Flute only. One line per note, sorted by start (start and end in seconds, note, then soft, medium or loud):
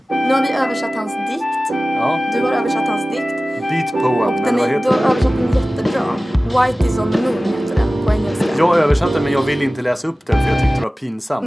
0.10 0.57 G5 loud
0.61 1.04 E5 medium
1.06 1.35 G5 medium
1.40 1.68 A5 medium
1.71 2.63 G5 medium
2.67 3.13 G5 loud
3.15 3.59 E5 medium
3.61 3.90 G5 medium
3.95 4.23 A5 medium
4.27 4.55 G5 medium
4.57 4.86 G5 medium
10.31 10.78 G5 loud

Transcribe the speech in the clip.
Nu har vi översatt hans dikt. Ja, Du har översatt hans dikt. beat poem, Och den vad är, du heter har det? översatt den jättebra. White is on the moon heter den på engelska. Jag översatte men jag ville inte läsa upp den för jag tyckte det var pinsamt.